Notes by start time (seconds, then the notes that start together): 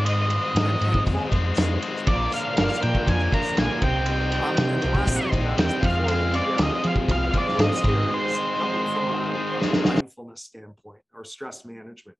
Already playing: G#2
0.02 G#2 D#3 G#3 C4 D#4 D#5, ride
0.29 G#3 C4 D#4, ride
0.54 G#2 D#3 G#3 C4 D#4, snare, ride
0.81 G#2, ride
0.94 kick
1.07 F2, kick, ride
1.30 F2 G#3 C4 D#4, kick, ride
1.56 F2 D#3 G#3 C4 D#4, snare, ride
1.81 G#3 C4 D#4, ride
2.06 A#1 A#2 D3 F3 A#3 D4 A#4 D5, kick, ride
2.31 F3 A#3 D4 A#4 F5, ride
2.56 G1 A#2 D3 F3 A#3 D4 A#4 F5, snare, ride
2.81 A#2 D3 F3 A#3 D4 A#4 G5, ride
2.95 kick
3.06 F2 F3 A#3 D4 A#4 G#5, kick, ride
3.32 A#2 D3 F3 A#3 D4 A#4 A#5, kick, ride
3.56 A#1 D3 F3 A#3 D4 A#4 G#5, snare, ride
3.81 C2 C3 G3 C4 D#4 G4 G5, kick, ride
4.06 C3 G3 C4 D#4 G4, ride
4.32 G3 C4 D#4 G4, ride
4.56 C3 G3 C4 D#4 G4, snare, ride
4.81 C2 C3 G3 C4 D#4 G4, ride
4.95 kick
5.05 A#1 G3 C4 D#4 G4, kick, ride
5.32 A#1 C3 G3 C4 D#4 G4, kick, ride
5.55 E2 C3 G3 C4 D#4, snare, ride
5.60 G4 G5
5.81 F2 F3 G#3 C4 F4 G#4 F5, kick, ride
6.07 F3 G#3 C4 F4 G#4, ride
6.33 G#3 C4 F4 G#4 D5, ride
6.58 D2 F3 G#3 C4 F4 G#4, snare, ride
6.63 D#5
6.82 F3 C4 F4 G#4, ride
6.88 F5
6.96 kick
7.08 C2 F3 C4 F4 G#4 F5, kick, ride
7.34 F3 G#3 C4 F4 G#4, kick, ride
7.38 D5
7.49 snare
7.58 G#2 F3 G#3 C4 F4 G#4 D#5, snare, ride
7.83 G#2 D#3 G#3 C4 D#4 G#4, kick, ride
8.09 G#2 D#3 G#3 C4 D#4 G#4
8.14 C5
8.33 G#3 C4 D#4 G#4
8.58 G#2 D#3 G#3 C4 D#4 G#4
8.85 G#2 D#3 G#3 C4 D#4 G#4
9.09 G#3 C4 D#4 G#4
9.34 G#2 D#3 G#3 C4 D#4 G#4
9.57 D#3 G#3 C4
9.61 D#4 G#4, snare
9.73 snare
9.84 G#3 C4 D#4 G#4, snare
9.97 snare